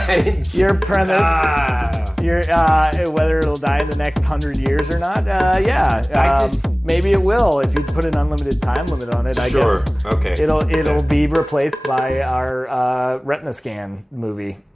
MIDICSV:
0, 0, Header, 1, 3, 480
1, 0, Start_track
1, 0, Tempo, 495868
1, 190, Time_signature, 4, 2, 24, 8
1, 12104, End_track
2, 0, Start_track
2, 0, Title_t, "FM bass"
2, 0, Program_c, 0, 39
2, 188, Note_on_c, 0, 39, 98
2, 477, Note_off_c, 0, 39, 0
2, 555, Note_on_c, 0, 34, 87
2, 625, Note_off_c, 0, 34, 0
2, 907, Note_on_c, 0, 39, 83
2, 986, Note_off_c, 0, 39, 0
2, 1388, Note_on_c, 0, 39, 102
2, 1467, Note_off_c, 0, 39, 0
2, 1513, Note_on_c, 0, 34, 84
2, 1584, Note_off_c, 0, 34, 0
2, 1755, Note_on_c, 0, 39, 85
2, 2039, Note_off_c, 0, 39, 0
2, 2109, Note_on_c, 0, 39, 96
2, 2398, Note_off_c, 0, 39, 0
2, 2476, Note_on_c, 0, 34, 83
2, 2546, Note_off_c, 0, 34, 0
2, 2830, Note_on_c, 0, 39, 80
2, 2908, Note_off_c, 0, 39, 0
2, 3308, Note_on_c, 0, 37, 88
2, 3387, Note_off_c, 0, 37, 0
2, 4029, Note_on_c, 0, 37, 100
2, 4318, Note_off_c, 0, 37, 0
2, 4394, Note_on_c, 0, 32, 84
2, 4465, Note_off_c, 0, 32, 0
2, 4747, Note_on_c, 0, 37, 82
2, 4826, Note_off_c, 0, 37, 0
2, 5227, Note_on_c, 0, 37, 97
2, 5306, Note_off_c, 0, 37, 0
2, 5355, Note_on_c, 0, 32, 87
2, 5425, Note_off_c, 0, 32, 0
2, 5596, Note_on_c, 0, 37, 86
2, 5880, Note_off_c, 0, 37, 0
2, 5949, Note_on_c, 0, 37, 100
2, 6238, Note_off_c, 0, 37, 0
2, 6314, Note_on_c, 0, 32, 86
2, 6385, Note_off_c, 0, 32, 0
2, 6671, Note_on_c, 0, 37, 83
2, 6911, Note_on_c, 0, 35, 104
2, 6925, Note_off_c, 0, 37, 0
2, 6988, Note_off_c, 0, 35, 0
2, 7150, Note_on_c, 0, 32, 80
2, 7228, Note_off_c, 0, 32, 0
2, 7869, Note_on_c, 0, 37, 104
2, 8158, Note_off_c, 0, 37, 0
2, 8236, Note_on_c, 0, 32, 88
2, 8306, Note_off_c, 0, 32, 0
2, 8588, Note_on_c, 0, 37, 81
2, 8667, Note_off_c, 0, 37, 0
2, 9067, Note_on_c, 0, 37, 104
2, 9146, Note_off_c, 0, 37, 0
2, 9195, Note_on_c, 0, 32, 86
2, 9266, Note_off_c, 0, 32, 0
2, 9434, Note_on_c, 0, 37, 84
2, 9719, Note_off_c, 0, 37, 0
2, 9788, Note_on_c, 0, 37, 100
2, 10077, Note_off_c, 0, 37, 0
2, 10153, Note_on_c, 0, 32, 90
2, 10224, Note_off_c, 0, 32, 0
2, 10508, Note_on_c, 0, 37, 82
2, 10748, Note_on_c, 0, 35, 101
2, 10763, Note_off_c, 0, 37, 0
2, 10827, Note_off_c, 0, 35, 0
2, 11708, Note_on_c, 0, 39, 84
2, 12104, Note_off_c, 0, 39, 0
2, 12104, End_track
3, 0, Start_track
3, 0, Title_t, "Drums"
3, 74, Note_on_c, 9, 69, 52
3, 171, Note_off_c, 9, 69, 0
3, 188, Note_on_c, 9, 36, 120
3, 188, Note_on_c, 9, 69, 39
3, 285, Note_off_c, 9, 36, 0
3, 285, Note_off_c, 9, 69, 0
3, 429, Note_on_c, 9, 69, 93
3, 525, Note_off_c, 9, 69, 0
3, 555, Note_on_c, 9, 69, 54
3, 652, Note_off_c, 9, 69, 0
3, 668, Note_on_c, 9, 36, 113
3, 669, Note_on_c, 9, 69, 37
3, 765, Note_off_c, 9, 36, 0
3, 766, Note_off_c, 9, 69, 0
3, 795, Note_on_c, 9, 37, 82
3, 892, Note_off_c, 9, 37, 0
3, 908, Note_on_c, 9, 69, 94
3, 1005, Note_off_c, 9, 69, 0
3, 1035, Note_on_c, 9, 69, 52
3, 1132, Note_off_c, 9, 69, 0
3, 1148, Note_on_c, 9, 36, 118
3, 1148, Note_on_c, 9, 69, 40
3, 1245, Note_off_c, 9, 36, 0
3, 1245, Note_off_c, 9, 69, 0
3, 1388, Note_on_c, 9, 37, 84
3, 1388, Note_on_c, 9, 69, 95
3, 1485, Note_off_c, 9, 37, 0
3, 1485, Note_off_c, 9, 69, 0
3, 1515, Note_on_c, 9, 69, 53
3, 1612, Note_off_c, 9, 69, 0
3, 1629, Note_on_c, 9, 36, 119
3, 1629, Note_on_c, 9, 69, 39
3, 1725, Note_off_c, 9, 36, 0
3, 1726, Note_off_c, 9, 69, 0
3, 1868, Note_on_c, 9, 69, 93
3, 1869, Note_on_c, 9, 36, 85
3, 1965, Note_off_c, 9, 69, 0
3, 1966, Note_off_c, 9, 36, 0
3, 1995, Note_on_c, 9, 69, 52
3, 2092, Note_off_c, 9, 69, 0
3, 2109, Note_on_c, 9, 36, 121
3, 2109, Note_on_c, 9, 69, 39
3, 2205, Note_off_c, 9, 69, 0
3, 2206, Note_off_c, 9, 36, 0
3, 2349, Note_on_c, 9, 69, 92
3, 2446, Note_off_c, 9, 69, 0
3, 2476, Note_on_c, 9, 69, 54
3, 2572, Note_off_c, 9, 69, 0
3, 2589, Note_on_c, 9, 36, 115
3, 2590, Note_on_c, 9, 69, 38
3, 2686, Note_off_c, 9, 36, 0
3, 2686, Note_off_c, 9, 69, 0
3, 2830, Note_on_c, 9, 69, 92
3, 2927, Note_off_c, 9, 69, 0
3, 2957, Note_on_c, 9, 69, 53
3, 3053, Note_off_c, 9, 69, 0
3, 3069, Note_on_c, 9, 36, 118
3, 3071, Note_on_c, 9, 69, 39
3, 3165, Note_off_c, 9, 36, 0
3, 3167, Note_off_c, 9, 69, 0
3, 3310, Note_on_c, 9, 69, 91
3, 3407, Note_off_c, 9, 69, 0
3, 3437, Note_on_c, 9, 69, 53
3, 3534, Note_off_c, 9, 69, 0
3, 3548, Note_on_c, 9, 36, 114
3, 3551, Note_on_c, 9, 69, 38
3, 3645, Note_off_c, 9, 36, 0
3, 3648, Note_off_c, 9, 69, 0
3, 3677, Note_on_c, 9, 37, 76
3, 3773, Note_off_c, 9, 37, 0
3, 3789, Note_on_c, 9, 36, 79
3, 3790, Note_on_c, 9, 69, 92
3, 3886, Note_off_c, 9, 36, 0
3, 3887, Note_off_c, 9, 69, 0
3, 3917, Note_on_c, 9, 69, 52
3, 4013, Note_off_c, 9, 69, 0
3, 4029, Note_on_c, 9, 36, 120
3, 4030, Note_on_c, 9, 69, 39
3, 4126, Note_off_c, 9, 36, 0
3, 4126, Note_off_c, 9, 69, 0
3, 4270, Note_on_c, 9, 69, 93
3, 4367, Note_off_c, 9, 69, 0
3, 4397, Note_on_c, 9, 69, 52
3, 4494, Note_off_c, 9, 69, 0
3, 4509, Note_on_c, 9, 36, 107
3, 4510, Note_on_c, 9, 69, 37
3, 4606, Note_off_c, 9, 36, 0
3, 4607, Note_off_c, 9, 69, 0
3, 4637, Note_on_c, 9, 37, 76
3, 4733, Note_off_c, 9, 37, 0
3, 4750, Note_on_c, 9, 69, 91
3, 4847, Note_off_c, 9, 69, 0
3, 4876, Note_on_c, 9, 69, 48
3, 4973, Note_off_c, 9, 69, 0
3, 4989, Note_on_c, 9, 36, 113
3, 4989, Note_on_c, 9, 69, 37
3, 5086, Note_off_c, 9, 36, 0
3, 5086, Note_off_c, 9, 69, 0
3, 5229, Note_on_c, 9, 37, 76
3, 5229, Note_on_c, 9, 69, 90
3, 5326, Note_off_c, 9, 37, 0
3, 5326, Note_off_c, 9, 69, 0
3, 5356, Note_on_c, 9, 69, 51
3, 5453, Note_off_c, 9, 69, 0
3, 5469, Note_on_c, 9, 36, 110
3, 5470, Note_on_c, 9, 69, 38
3, 5566, Note_off_c, 9, 36, 0
3, 5567, Note_off_c, 9, 69, 0
3, 5709, Note_on_c, 9, 36, 80
3, 5709, Note_on_c, 9, 69, 86
3, 5806, Note_off_c, 9, 36, 0
3, 5806, Note_off_c, 9, 69, 0
3, 5837, Note_on_c, 9, 69, 49
3, 5933, Note_off_c, 9, 69, 0
3, 5949, Note_on_c, 9, 36, 113
3, 5949, Note_on_c, 9, 69, 38
3, 6046, Note_off_c, 9, 36, 0
3, 6046, Note_off_c, 9, 69, 0
3, 6189, Note_on_c, 9, 69, 84
3, 6286, Note_off_c, 9, 69, 0
3, 6316, Note_on_c, 9, 69, 50
3, 6412, Note_off_c, 9, 69, 0
3, 6429, Note_on_c, 9, 69, 36
3, 6430, Note_on_c, 9, 36, 105
3, 6525, Note_off_c, 9, 69, 0
3, 6527, Note_off_c, 9, 36, 0
3, 6669, Note_on_c, 9, 69, 86
3, 6766, Note_off_c, 9, 69, 0
3, 6796, Note_on_c, 9, 69, 49
3, 6893, Note_off_c, 9, 69, 0
3, 6910, Note_on_c, 9, 36, 107
3, 6910, Note_on_c, 9, 69, 37
3, 7007, Note_off_c, 9, 36, 0
3, 7007, Note_off_c, 9, 69, 0
3, 7150, Note_on_c, 9, 69, 87
3, 7247, Note_off_c, 9, 69, 0
3, 7276, Note_on_c, 9, 69, 50
3, 7373, Note_off_c, 9, 69, 0
3, 7389, Note_on_c, 9, 36, 112
3, 7389, Note_on_c, 9, 69, 36
3, 7486, Note_off_c, 9, 36, 0
3, 7486, Note_off_c, 9, 69, 0
3, 7516, Note_on_c, 9, 37, 74
3, 7613, Note_off_c, 9, 37, 0
3, 7629, Note_on_c, 9, 36, 80
3, 7630, Note_on_c, 9, 69, 87
3, 7726, Note_off_c, 9, 36, 0
3, 7727, Note_off_c, 9, 69, 0
3, 7756, Note_on_c, 9, 69, 47
3, 7853, Note_off_c, 9, 69, 0
3, 7869, Note_on_c, 9, 36, 109
3, 7870, Note_on_c, 9, 69, 36
3, 7966, Note_off_c, 9, 36, 0
3, 7967, Note_off_c, 9, 69, 0
3, 8110, Note_on_c, 9, 69, 86
3, 8207, Note_off_c, 9, 69, 0
3, 8237, Note_on_c, 9, 69, 50
3, 8334, Note_off_c, 9, 69, 0
3, 8349, Note_on_c, 9, 36, 103
3, 8350, Note_on_c, 9, 69, 35
3, 8445, Note_off_c, 9, 36, 0
3, 8447, Note_off_c, 9, 69, 0
3, 8475, Note_on_c, 9, 37, 76
3, 8572, Note_off_c, 9, 37, 0
3, 8589, Note_on_c, 9, 69, 90
3, 8686, Note_off_c, 9, 69, 0
3, 8715, Note_on_c, 9, 69, 49
3, 8812, Note_off_c, 9, 69, 0
3, 8828, Note_on_c, 9, 36, 108
3, 8830, Note_on_c, 9, 69, 36
3, 8925, Note_off_c, 9, 36, 0
3, 8926, Note_off_c, 9, 69, 0
3, 9070, Note_on_c, 9, 37, 78
3, 9070, Note_on_c, 9, 69, 89
3, 9166, Note_off_c, 9, 37, 0
3, 9166, Note_off_c, 9, 69, 0
3, 9196, Note_on_c, 9, 69, 48
3, 9293, Note_off_c, 9, 69, 0
3, 9308, Note_on_c, 9, 36, 113
3, 9309, Note_on_c, 9, 69, 36
3, 9405, Note_off_c, 9, 36, 0
3, 9406, Note_off_c, 9, 69, 0
3, 9548, Note_on_c, 9, 36, 77
3, 9549, Note_on_c, 9, 69, 85
3, 9645, Note_off_c, 9, 36, 0
3, 9646, Note_off_c, 9, 69, 0
3, 9676, Note_on_c, 9, 69, 49
3, 9773, Note_off_c, 9, 69, 0
3, 9788, Note_on_c, 9, 36, 113
3, 9789, Note_on_c, 9, 69, 37
3, 9885, Note_off_c, 9, 36, 0
3, 9886, Note_off_c, 9, 69, 0
3, 10029, Note_on_c, 9, 69, 84
3, 10125, Note_off_c, 9, 69, 0
3, 10156, Note_on_c, 9, 69, 50
3, 10253, Note_off_c, 9, 69, 0
3, 10268, Note_on_c, 9, 36, 106
3, 10268, Note_on_c, 9, 69, 36
3, 10365, Note_off_c, 9, 36, 0
3, 10365, Note_off_c, 9, 69, 0
3, 10394, Note_on_c, 9, 37, 79
3, 10491, Note_off_c, 9, 37, 0
3, 10508, Note_on_c, 9, 69, 88
3, 10604, Note_off_c, 9, 69, 0
3, 10635, Note_on_c, 9, 69, 49
3, 10732, Note_off_c, 9, 69, 0
3, 10748, Note_on_c, 9, 36, 113
3, 10749, Note_on_c, 9, 69, 36
3, 10845, Note_off_c, 9, 36, 0
3, 10845, Note_off_c, 9, 69, 0
3, 10988, Note_on_c, 9, 37, 86
3, 10988, Note_on_c, 9, 69, 86
3, 11085, Note_off_c, 9, 37, 0
3, 11085, Note_off_c, 9, 69, 0
3, 11115, Note_on_c, 9, 69, 52
3, 11212, Note_off_c, 9, 69, 0
3, 11228, Note_on_c, 9, 69, 37
3, 11325, Note_off_c, 9, 69, 0
3, 11355, Note_on_c, 9, 37, 51
3, 11451, Note_off_c, 9, 37, 0
3, 11468, Note_on_c, 9, 37, 78
3, 11468, Note_on_c, 9, 69, 86
3, 11565, Note_off_c, 9, 37, 0
3, 11565, Note_off_c, 9, 69, 0
3, 11595, Note_on_c, 9, 37, 79
3, 11595, Note_on_c, 9, 69, 50
3, 11692, Note_off_c, 9, 37, 0
3, 11692, Note_off_c, 9, 69, 0
3, 11709, Note_on_c, 9, 49, 73
3, 11709, Note_on_c, 9, 69, 34
3, 11806, Note_off_c, 9, 49, 0
3, 11806, Note_off_c, 9, 69, 0
3, 11948, Note_on_c, 9, 69, 79
3, 12045, Note_off_c, 9, 69, 0
3, 12104, End_track
0, 0, End_of_file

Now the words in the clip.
your premise, ah, your uh, whether it'll die in the next hundred years or not. Uh, yeah, I um, just- maybe it will if you put an unlimited time limit on it. I sure. guess Okay. it'll it'll Yeah. be replaced by our uh, Retina scan movie